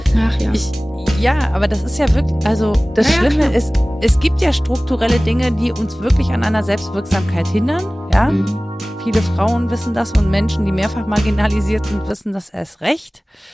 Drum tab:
HH |xxxxxxxxxxxx|xxxxxxxxxxxx|xxxxxxxxxxxx|
SD |---o-----o--|---o-----o--|--oo-----o-o|
BD |o-----o-o--o|o-----o-----|o-----o-----|